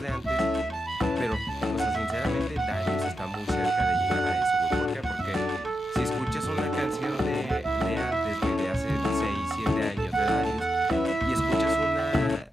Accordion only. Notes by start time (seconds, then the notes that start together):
0.11 C#5
0.26 E5
0.73 A5
0.87 B5
1.03 A5
1.17 A5
1.33 B5
1.49 A5
1.64 A5
1.80 F#5
1.94 E5
2.11 E5
2.26 C#5
2.58 F#5
2.73 E5
3.04 F#5
3.19 A5
3.50 F#5
3.65 F#5
5.05 F#5
5.19 E5
5.34 D5
5.64 A4
7.49 F#5
7.64 E5
7.96 F#5
8.11 E5
8.41 C#5
8.57 C#5
9.98 A5
10.13 F#5
10.44 A5
10.60 F#5
10.91 E5
11.07 E5